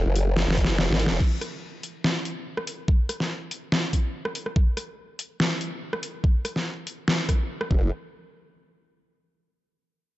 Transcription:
0.06 0.46 F#1 loud
0.16 closed hi-hat medium
0.37 snare medium
0.48 0.88 F#1 loud
0.48 snare medium
0.57 kick medium
0.57 closed hi-hat medium
0.65 snare medium
0.78 snare medium
0.90 1.09 G#1 loud
0.90 snare loud
0.99 open hi-hat loud
1.06 snare loud
1.10 1.19 E1 loud
1.20 kick loud
1.20 crash medium
1.41 cross-stick medium
1.41 closed hi-hat medium
1.83 closed hi-hat medium
2.04 snare loud
2.25 closed hi-hat medium
2.57 cross-stick medium
2.67 open hi-hat medium
2.88 kick loud
3.09 cross-stick medium
3.09 closed hi-hat medium
3.20 snare soft
3.51 closed hi-hat medium
3.72 snare loud
3.93 kick medium
3.93 closed hi-hat medium
4.25 cross-stick medium
4.35 open hi-hat medium
4.46 cross-stick medium
4.56 kick loud
4.77 cross-stick soft
4.77 closed hi-hat medium
5.19 closed hi-hat medium
5.40 snare loud
5.61 closed hi-hat medium
5.93 cross-stick medium
6.03 open hi-hat medium
6.24 kick loud
6.45 cross-stick medium
6.45 closed hi-hat medium
6.56 snare soft
6.87 closed hi-hat medium
7.08 snare loud
7.29 kick medium
7.29 cross-stick medium
7.29 closed hi-hat medium
7.61 cross-stick medium
7.71 7.90 F#1 loud
7.71 kick loud

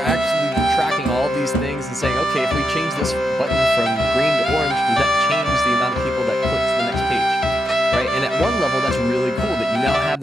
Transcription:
0.00 2.01 C3 medium
0.00 2.02 G3 medium
0.05 0.52 E5 medium
0.05 riq medium
0.05 frame drum medium
0.32 frame drum soft
0.54 0.89 G5 loud
0.54 riq medium
0.54 frame drum medium
0.81 riq soft
0.91 0.97 D5 medium
1.04 1.74 C5 medium
1.04 riq medium
1.04 frame drum medium
1.54 riq medium
1.54 frame drum medium
1.79 frame drum soft
2.01 7.90 C3 medium
2.01 7.90 G3 medium
2.01 2.39 D5 medium
2.01 frame drum medium
2.28 frame drum soft
2.38 2.52 E5 medium
2.51 2.93 D5 medium
2.51 frame drum medium
2.93 3.01 D5 medium
3.00 3.48 C5 medium
3.00 frame drum medium
3.48 3.88 E5 loud
3.48 frame drum medium
3.75 frame drum soft
3.86 3.97 G5 medium
3.97 4.48 E5 loud
3.97 frame drum medium
4.46 4.72 F5 medium
4.46 frame drum medium
4.71 4.98 G5 medium
4.96 5.33 D5 loud
4.96 frame drum medium
5.22 frame drum soft
5.32 5.43 E5 medium
5.44 5.90 D5 medium
5.44 frame drum medium
5.94 6.45 C5 medium
5.94 frame drum medium
6.43 6.81 E5 medium
6.43 frame drum medium
6.80 6.92 F5 medium
6.94 7.44 G5 loud
6.94 frame drum medium
7.19 frame drum soft
7.42 7.66 E5 medium
7.42 frame drum medium
7.67 7.95 E5 medium
7.67 frame drum soft
7.90 10.15 C3 medium
7.90 10.15 G3 medium
7.90 8.03 D5 medium
7.90 frame drum medium
8.01 8.09 C5 medium
8.08 8.29 D5 medium
8.17 frame drum soft
8.30 8.45 E5 medium
8.40 8.92 D5 medium
8.40 frame drum medium
8.88 9.38 C5 medium
8.88 frame drum medium
9.38 9.76 E5 medium
9.38 frame drum medium
9.62 frame drum soft
9.75 9.90 G5 medium
9.86 9.96 E5 medium
9.86 frame drum medium
9.95 10.04 D5 medium
10.03 10.15 E5 medium

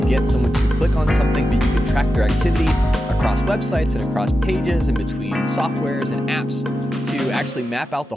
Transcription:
0.00 1.07 D#3 loud
0.00 1.08 G#3 loud
0.00 1.09 A#3 loud
0.00 1.10 C4 loud
0.00 1.11 F#4 loud
0.00 0.77 G#4 loud
0.00 kick loud
0.00 shaker medium
0.17 cross-stick loud
0.17 shaker medium
0.29 0.54 A#1 loud
0.29 open hi-hat medium
0.29 shaker loud
0.44 kick loud
0.44 shaker medium
0.56 0.81 G#1 loud
0.56 kick loud
0.56 clap medium
0.56 shaker medium
0.71 cross-stick loud
0.71 shaker medium
0.82 0.97 G#1 medium
0.82 open hi-hat medium
0.82 shaker medium
0.97 1.08 F#1 medium
1.07 1.48 G#1 loud
1.07 1.94 D#3 loud
1.07 1.94 G#3 loud
1.07 1.95 A#3 loud
1.07 1.95 C4 loud
1.07 1.95 F#4 loud
1.07 kick loud
1.07 shaker medium
1.24 shaker soft
1.35 cross-stick loud
1.35 open hi-hat medium
1.35 shaker medium
1.50 1.86 F#1 medium
1.50 shaker medium
1.61 kick medium
1.61 clap loud
1.61 shaker medium
1.77 cross-stick loud
1.77 shaker medium
1.88 2.13 F#1 medium
1.88 2.13 D#5 medium
1.88 open hi-hat medium
1.88 shaker medium
2.04 shaker medium
2.15 2.40 F#5 medium
2.15 kick loud
2.15 shaker medium
2.30 2.41 G#1 medium
2.30 snare medium
2.30 shaker medium
2.41 2.56 G#1 medium
2.41 cross-stick loud
2.41 open hi-hat medium
2.41 shaker loud
2.56 kick loud
2.56 snare medium
2.56 shaker medium
2.68 2.82 F#1 loud
2.68 2.83 F#5 medium
2.68 3.17 A#5 medium
2.68 kick loud
2.68 clap medium
2.68 shaker medium
2.83 2.94 F#1 medium
2.83 2.94 D#5 medium
2.83 shaker medium
2.94 3.09 C5 medium
2.94 cross-stick loud
2.94 snare medium
2.94 open hi-hat medium
2.94 shaker medium
3.10 3.20 G#1 loud
3.10 3.35 A#4 medium
3.10 shaker medium
3.19 3.86 C#3 loud
3.19 3.86 G#3 loud
3.19 3.87 A#3 loud
3.19 3.87 C4 loud
3.19 3.88 F4 loud
3.19 kick loud
3.19 shaker medium
3.36 shaker soft
3.47 cross-stick medium
3.47 shaker medium
3.63 shaker medium
3.74 kick medium
3.74 shaker medium
3.90 shaker medium
3.99 4.44 C#3 medium
3.99 4.45 G#3 medium
3.99 4.45 A#3 medium
3.99 4.45 C4 medium
3.99 4.46 D#4 medium
3.99 shaker medium
4.16 shaker soft
4.27 kick loud
4.27 shaker medium
4.42 cross-stick loud
4.42 shaker medium
4.52 5.18 C#3 medium
4.52 5.19 G#3 medium
4.52 5.19 A#3 medium
4.52 5.20 C4 medium
4.52 5.20 D#4 medium
4.52 shaker medium
4.69 kick medium
4.69 shaker medium
4.80 kick medium
4.80 shaker medium
4.96 cross-stick loud
4.96 shaker medium
5.07 shaker medium
5.32 5.65 C#3 loud
5.32 5.66 G#3 loud
5.32 5.66 A#3 loud
5.32 5.67 C4 loud
5.32 5.67 F4 loud
5.32 shaker medium
5.49 shaker soft
5.60 cross-stick medium
5.60 shaker medium
5.74 6.06 C#3 medium
5.74 6.06 G#3 medium
5.74 6.06 A#3 medium
5.74 6.07 C4 medium
5.74 6.07 F4 medium
5.74 shaker medium
5.86 shaker medium
6.02 cross-stick loud
6.02 shaker medium
6.12 6.56 C#3 medium
6.12 6.57 G#3 medium
6.12 6.57 A#3 medium
6.12 6.58 C4 medium
6.12 6.58 G#4 medium
6.12 shaker medium
6.29 shaker soft
6.40 shaker medium
6.54 shaker medium
6.65 7.31 C#3 medium
6.65 7.31 G#3 medium
6.65 7.32 A#3 medium
6.65 7.32 C4 medium
6.65 7.33 F4 medium
6.65 cross-stick medium
6.65 shaker medium
6.82 shaker medium
6.93 snare medium
6.93 shaker medium
7.08 7.19 F5 medium
7.08 snare medium
7.08 shaker soft
7.19 7.34 C#5 medium
7.19 snare medium
7.19 shaker medium
7.35 7.60 C5 medium
7.35 snare medium

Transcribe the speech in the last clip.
get someone to click on something, but you could track their activity across websites and across pages and between softwares and apps to actually map out the